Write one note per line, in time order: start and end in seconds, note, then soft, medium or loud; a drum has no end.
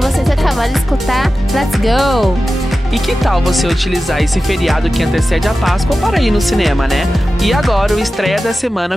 0.00 0.10 A#1 loud
0.00 0.24 A#3 medium
0.00 0.24 F4 medium
0.00 0.08 F4 loud
0.00 snare loud
0.00 open hi-hat loud
0.00 ride medium
0.00 maracas medium
0.14 0.22 A#1 medium
0.14 0.21 A#4 medium
0.14 low woodblock medium
0.14 maracas medium
0.26 2.21 A#3 medium
0.26 0.36 G4 loud
0.26 6.12 G4 medium
0.26 kick loud
0.26 snare loud
0.26 ride medium
0.26 maracas soft
0.39 0.47 G1 medium
0.39 0.45 A#4 medium
0.39 ride soft
0.39 low conga medium
0.51 0.59 G1 loud
0.51 0.61 C#5 medium
0.51 open hi-hat loud
0.51 ride medium
0.51 low woodblock medium
0.51 maracas medium
0.63 0.71 G1 medium
0.63 0.67 G5 medium
0.63 maracas medium
0.75 2.13 G2 loud
0.75 2.13 G3 loud
0.75 0.85 A#5 loud
0.75 kick loud
0.75 snare loud
0.75 clap loud
0.75 ride medium
0.75 low conga medium
0.75 maracas soft
0.88 0.96 G1 medium
0.88 0.98 G4 medium
0.88 snare medium
0.88 low woodblock medium
1.00 1.08 G1 loud
1.00 1.10 A#4 loud
1.00 open hi-hat loud
1.00 ride medium
1.00 maracas medium
1.12 1.21 G#1 medium
1.12 1.19 G5 medium
1.12 maracas medium
1.24 1.35 G5 medium
1.24 kick loud
1.24 ride medium
1.24 low woodblock medium
1.24 maracas soft
1.37 1.45 G1 medium
1.37 1.41 A#5 medium
1.37 snare soft
1.49 1.57 G1 loud
1.49 1.56 G4 loud
1.49 open hi-hat loud
1.49 ride medium
1.49 maracas loud
1.62 1.70 G1 medium
1.62 1.68 A#4 medium
1.62 low woodblock medium
1.62 maracas medium
1.74 1.84 G4 loud
1.74 kick loud
1.74 snare loud
1.74 clap loud
1.74 ride medium
1.74 maracas soft
1.86 1.94 G1 medium
1.86 1.93 A#4 medium
1.86 low conga medium
1.98 2.07 G1 loud
1.98 2.08 C#5 medium
1.98 open hi-hat loud
1.98 ride medium
1.98 low woodblock medium
1.98 maracas medium
2.11 2.19 G1 medium
2.11 2.15 G5 medium
2.11 maracas medium
2.23 2.87 C3 loud
2.23 4.18 F3 medium
2.23 2.87 C4 loud
2.23 6.12 C4 medium
2.23 2.33 F4 loud
2.23 4.18 G#4 medium
2.23 kick loud
2.23 ride medium
2.23 maracas soft
2.35 2.43 F1 medium
2.35 2.42 G4 medium
2.35 snare medium
2.47 2.56 F1 loud
2.47 2.58 G#4 medium
2.47 open hi-hat loud
2.47 ride medium
2.47 low woodblock medium
2.47 maracas loud
2.60 2.68 F1 medium
2.60 2.64 C5 medium
2.60 maracas medium
2.72 2.82 F5 loud
2.72 kick loud
2.72 snare loud
2.72 clap loud
2.72 ride medium
2.72 maracas soft
2.85 2.93 F1 medium
2.85 2.94 F4 medium
2.85 snare soft
2.85 low woodblock medium
2.96 3.05 F1 loud
2.96 3.61 C3 loud
2.96 3.61 C4 loud
2.96 3.07 G4 loud
2.96 open hi-hat loud
2.96 ride medium
2.96 maracas loud
3.09 3.17 G1 medium
3.09 3.16 C5 medium
3.09 maracas medium
3.21 3.31 C5 medium
3.21 kick loud
3.21 ride medium
3.21 low woodblock medium
3.21 maracas soft
3.34 3.42 F1 medium
3.34 3.38 F5 medium
3.46 3.54 F1 loud
3.46 3.53 F4 loud
3.46 snare soft
3.46 open hi-hat loud
3.46 ride medium
3.46 maracas medium
3.58 3.66 F1 loud
3.58 3.65 G4 medium
3.58 low conga medium
3.58 low woodblock medium
3.58 maracas medium
3.70 3.80 F4 loud
3.70 kick loud
3.70 snare loud
3.70 clap loud
3.70 ride medium
3.70 maracas soft
3.83 3.91 F1 medium
3.83 3.89 G4 medium
3.95 4.03 F1 loud
3.95 4.05 G#4 medium
3.95 open hi-hat loud
3.95 ride medium
3.95 low woodblock medium
3.95 maracas medium
4.08 4.16 F1 medium
4.08 4.11 C5 medium
4.08 maracas medium
4.20 6.14 C3 medium
4.20 6.14 E4 medium
4.20 4.30 G5 loud
4.20 kick loud
4.20 ride medium
4.20 maracas soft
4.32 4.40 C2 medium
4.32 4.42 E4 medium
4.32 ride soft
4.32 low woodblock medium
4.44 4.52 C2 loud
4.44 4.54 G4 loud
4.44 open hi-hat loud
4.44 ride medium
4.44 maracas medium
4.57 4.65 C2 medium
4.57 4.63 E5 medium
4.57 maracas medium
4.69 6.07 A#2 loud
4.69 6.07 A#3 loud
4.69 4.79 E5 medium
4.69 kick loud
4.69 snare loud
4.69 clap loud
4.69 ride medium
4.69 low conga medium
4.69 low woodblock medium
4.69 maracas soft
4.81 4.89 C2 medium
4.81 4.85 G5 medium
4.81 snare medium
4.93 5.02 C2 loud
4.93 5.00 E4 loud
4.93 open hi-hat loud
4.93 ride medium
4.93 maracas medium
5.06 5.14 C#2 medium
5.06 5.12 G4 medium
5.06 low woodblock medium
5.06 maracas soft
5.18 5.28 E4 loud
5.18 kick loud
5.18 ride medium
5.18 maracas soft
5.30 5.39 C2 medium
5.30 5.37 G4 medium
5.30 snare soft
5.42 5.51 C2 loud
5.42 5.53 C5 medium
5.42 open hi-hat loud
5.42 ride medium
5.42 low woodblock medium
5.42 maracas medium
5.55 5.63 C2 loud
5.55 5.59 E5 medium
5.55 maracas medium
5.67 5.77 G5 loud
5.67 kick loud
5.67 snare loud
5.67 clap loud
5.67 ride medium
5.67 maracas soft
5.80 5.88 C2 medium
5.80 5.89 E4 medium
5.80 low conga medium
5.80 low woodblock medium
5.92 6.00 C2 loud
5.92 6.02 G4 loud
5.92 open hi-hat loud
5.92 ride medium
5.92 maracas medium
6.04 6.12 C2 medium
6.04 6.11 E5 medium
6.04 maracas soft
6.16 6.81 F3 loud
6.16 8.60 A#3 medium
6.16 8.11 C#4 medium
6.16 6.80 F4 loud
6.16 8.11 F4 loud
6.16 6.26 F5 medium
6.16 kick loud
6.16 ride medium
6.16 low woodblock medium
6.16 maracas soft
6.29 6.37 A#1 medium
6.29 6.33 A#5 medium
6.29 snare medium
6.41 6.49 A#1 loud
6.41 6.48 F4 loud
6.41 open hi-hat loud
6.41 ride medium
6.41 maracas medium
6.53 6.61 A#1 medium
6.53 6.60 A#4 medium
6.53 low woodblock medium
6.53 maracas soft
6.65 6.76 F4 loud
6.65 kick loud
6.65 snare loud
6.65 clap loud
6.65 ride medium
6.65 maracas soft
6.78 6.86 A#1 medium
6.78 6.84 A#4 medium
6.78 snare soft
6.90 6.98 A#1 loud
6.90 7.54 F3 loud
6.90 7.54 F4 loud
6.90 7.00 C#5 medium
6.90 snare loud
6.90 open hi-hat loud
6.90 ride medium
6.90 low woodblock medium
6.90 maracas medium
7.03 7.11 C2 medium
7.03 7.07 F5 medium
7.03 maracas soft
7.14 7.25 A#5 loud
7.14 kick loud
7.14 ride medium
7.14 maracas soft
7.27 7.35 A#1 medium
7.27 7.37 F4 medium
7.27 low woodblock medium
7.39 7.48 A#1 loud
7.39 7.49 A#4 loud
7.39 snare soft
7.39 open hi-hat loud
7.39 ride medium
7.39 maracas medium
7.52 7.60 A#1 loud
7.52 7.58 F5 medium
7.52 low conga medium
7.52 maracas medium
7.63 7.74 F5 medium
7.63 kick loud
7.63 snare loud
7.63 clap loud
7.63 ride medium
7.63 low woodblock medium
7.63 maracas soft
7.76 7.84 A#1 medium
7.76 7.80 A#5 medium
7.88 7.97 A#1 loud
7.88 7.95 F4 loud
7.88 open hi-hat loud
7.88 ride medium
7.88 maracas medium
8.01 8.09 A#1 loud
8.01 8.07 A#4 medium
8.01 low woodblock medium
8.01 maracas medium
8.13 8.60 C#4 medium
8.13 8.23 G4 loud
8.13 8.60 G4 medium
8.13 ride medium
8.13 maracas soft
8.25 8.32 A#4 medium
8.25 ride soft
8.25 low conga medium
8.38 8.48 C#5 medium
8.38 open hi-hat loud
8.38 ride medium
8.38 low woodblock medium
8.38 maracas medium
8.50 8.54 G5 medium
8.50 maracas soft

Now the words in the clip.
vocês acabaram de escutar? Let's Go! E que tal você utilizar esse feriado que antecede a Páscoa para ir no cinema, né? E agora, o estreia da semana